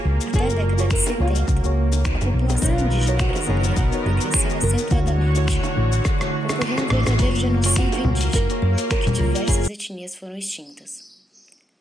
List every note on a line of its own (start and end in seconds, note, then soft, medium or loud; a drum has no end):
0.00 0.30 A#3 medium
0.00 2.30 A#3 medium
0.00 0.30 F4 medium
0.00 0.31 F#4 medium
0.00 0.31 G#4 medium
0.00 0.35 G#4 medium
0.00 0.32 C#5 medium
0.05 0.17 C#2 loud
0.21 shaker medium
0.32 1.00 F#1 medium
0.32 0.74 A#3 medium
0.32 0.74 F4 medium
0.32 0.75 F#4 medium
0.32 0.75 G#4 medium
0.32 0.91 A#4 loud
0.32 0.75 C#5 medium
0.32 kick medium
0.32 shaker soft
0.50 shaker soft
0.77 1.16 A#3 medium
0.77 1.16 F4 medium
0.77 1.16 F#4 medium
0.77 1.17 G#4 medium
0.77 1.17 C#5 medium
0.77 shaker medium
0.91 1.21 A#4 loud
0.91 finger snap medium
0.91 kick loud
0.91 shaker medium
1.07 high bongo medium
1.07 shaker soft
1.18 1.41 C#2 medium
1.18 1.34 A#3 medium
1.18 1.34 F4 medium
1.18 1.34 F#4 medium
1.18 2.31 F#4 medium
1.18 1.35 G#4 medium
1.18 1.35 C#5 loud
1.36 shaker medium
1.48 1.60 C#2 medium
1.48 kick loud
1.48 shaker medium
1.63 2.14 C#2 medium
1.63 2.02 A#3 medium
1.63 2.02 F#4 medium
1.63 2.03 G#4 medium
1.63 2.03 C#5 medium
1.63 2.02 F5 medium
1.63 shaker soft
1.92 high bongo soft
1.92 shaker medium
2.04 2.59 B3 medium
2.04 2.59 D#4 medium
2.04 2.59 F#4 medium
2.04 2.60 A#4 medium
2.04 2.60 C#5 medium
2.04 finger snap medium
2.04 kick medium
2.04 shaker soft
2.21 2.30 F#1 medium
2.21 high bongo soft
2.21 shaker soft
2.34 2.55 B1 medium
2.34 4.88 D#3 medium
2.34 4.88 B3 medium
2.34 4.88 A#4 medium
2.50 high bongo medium
2.50 shaker medium
2.61 3.29 B1 loud
2.61 3.03 F#3 medium
2.61 3.03 B3 medium
2.61 3.03 D#4 medium
2.61 3.16 F4 medium
2.61 3.03 A#4 medium
2.61 3.04 C#5 medium
2.61 kick loud
2.61 shaker soft
2.78 shaker soft
3.06 3.44 B3 medium
3.06 3.45 D#4 medium
3.06 3.45 F#4 medium
3.06 3.45 A#4 medium
3.06 3.46 C#5 medium
3.06 shaker medium
3.19 3.49 F#4 medium
3.19 finger snap medium
3.19 kick medium
3.19 shaker medium
3.36 high bongo medium
3.36 shaker soft
3.47 3.70 F#1 medium
3.47 3.62 B3 medium
3.47 3.63 D#4 medium
3.47 3.63 F#4 medium
3.47 3.57 G#4 medium
3.47 3.63 A#4 medium
3.47 3.64 C#5 loud
3.64 shaker medium
3.77 3.88 B1 loud
3.77 4.35 F#4 medium
3.77 kick loud
3.77 shaker soft
3.92 4.30 B3 medium
3.92 4.30 D#4 medium
3.92 4.31 F#4 medium
3.92 4.31 A#4 medium
3.92 4.31 C#5 medium
3.92 shaker soft
4.05 4.17 F#1 medium
4.05 high bongo soft
4.21 shaker medium
4.33 4.87 B3 medium
4.33 4.88 D#4 medium
4.33 4.88 F#4 medium
4.33 4.61 G#4 medium
4.33 4.88 A#4 medium
4.33 4.89 C#5 medium
4.33 finger snap medium
4.33 kick medium
4.33 shaker soft
4.50 shaker soft
4.62 4.74 F#1 loud
4.62 4.91 A#4 loud
4.78 shaker medium
4.90 5.57 D2 medium
4.90 7.17 D3 medium
4.90 5.31 A3 medium
4.90 5.31 D4 medium
4.90 5.32 E4 medium
4.90 7.17 F#4 medium
4.90 5.32 F#4 medium
4.90 6.59 F#4 medium
4.90 7.17 C#5 medium
4.90 5.32 C#5 medium
4.90 kick loud
4.90 shaker medium
5.07 shaker soft
5.35 5.73 A3 medium
5.35 5.73 D4 medium
5.35 5.74 E4 medium
5.35 5.74 F#4 medium
5.35 5.75 C#5 medium
5.35 shaker medium
5.48 finger snap loud
5.48 kick loud
5.48 shaker medium
5.63 high bongo medium
5.63 shaker soft
5.75 5.98 A1 medium
5.75 5.91 A3 medium
5.75 5.91 D4 medium
5.75 5.92 E4 medium
5.75 5.92 F#4 medium
5.75 5.92 C#5 loud
5.92 shaker medium
6.05 kick loud
6.05 cross-stick medium
6.05 shaker medium
6.20 6.46 A3 medium
6.20 6.46 D4 medium
6.20 6.47 E4 medium
6.20 6.47 F#4 medium
6.20 6.47 C#5 medium
6.20 cross-stick medium
6.20 shaker soft
6.49 6.87 A3 medium
6.49 6.88 D4 medium
6.49 6.88 E4 medium
6.49 6.89 F#4 medium
6.49 6.89 E5 medium
6.49 cross-stick medium
6.49 high bongo medium
6.49 shaker medium
6.62 finger snap medium
6.62 cross-stick medium
6.62 shaker soft
6.78 cross-stick medium
6.78 high bongo soft
6.78 shaker soft
6.90 7.03 A1 loud
6.90 7.16 A3 medium
6.90 7.16 D4 medium
6.90 7.17 E4 medium
6.90 7.17 F#4 medium
6.90 7.17 E5 medium
6.90 cross-stick loud
7.07 7.16 A1 medium
7.07 cross-stick medium
7.07 high bongo medium
7.07 shaker medium
7.18 7.60 F#3 medium
7.18 7.60 A#3 medium
7.18 9.68 A#3 medium
7.18 7.47 F4 loud
7.18 7.60 F4 medium
7.18 7.61 G#4 medium
7.18 7.61 C#5 medium
7.18 kick loud
7.18 closed hi-hat medium
7.18 shaker soft
7.35 shaker soft
7.63 8.02 F#3 medium
7.63 8.02 A#3 medium
7.63 8.02 F4 medium
7.63 8.03 G#4 medium
7.63 8.03 C#5 loud
7.63 closed hi-hat soft
7.63 shaker medium
7.76 8.02 F#4 medium
7.76 8.31 F#4 medium
7.76 finger snap loud
7.76 kick loud
7.76 closed hi-hat medium
7.76 shaker medium
7.92 closed hi-hat soft
7.92 high bongo medium
7.92 shaker soft
8.04 8.27 C#2 loud
8.04 8.19 A#3 medium
8.04 8.20 F4 medium
8.04 8.20 F#4 medium
8.04 8.21 G#4 medium
8.04 8.21 C#5 loud
8.04 low conga medium
8.21 closed hi-hat soft
8.21 shaker medium
8.33 8.45 F#1 loud
8.33 8.51 A#4 medium
8.33 8.90 A#4 loud
8.33 kick loud
8.33 closed hi-hat medium
8.33 shaker medium
8.48 8.87 A#3 medium
8.48 8.88 F#4 medium
8.48 8.88 G#4 medium
8.48 8.88 C#5 medium
8.48 8.87 F5 medium
8.48 closed hi-hat soft
8.48 shaker soft
8.62 8.74 F#2 loud
8.62 8.79 C#5 medium
8.62 high bongo soft
8.78 closed hi-hat soft
8.78 shaker medium
8.89 9.44 A#3 medium
8.89 9.45 F4 medium
8.89 9.45 F#4 medium
8.89 9.45 G#4 medium
8.89 9.48 A#4 loud
8.89 9.46 C#5 medium
8.89 finger snap loud
8.89 kick loud
8.89 closed hi-hat medium
8.89 shaker medium
9.07 closed hi-hat soft
9.07 low conga medium
9.07 shaker soft
9.19 9.31 C#2 loud
9.19 9.47 F4 loud
9.35 closed hi-hat soft
9.35 shaker medium
9.46 9.68 F#1 loud
9.46 9.68 F#3 medium
9.46 9.68 A#3 medium
9.46 9.68 F4 medium
9.46 9.68 F4 loud
9.46 9.68 G#4 medium
9.46 9.68 G#4 loud
9.46 9.68 C#5 medium
9.46 kick loud
9.46 closed hi-hat medium
9.46 shaker medium
9.64 shaker soft